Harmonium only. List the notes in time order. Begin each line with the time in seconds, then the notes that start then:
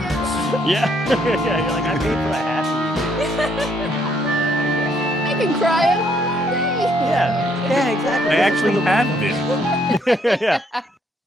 3.93 F3 C4 A4 D5
5.82 G#4 C5
7.71 D4 A4
9.59 C4 G#4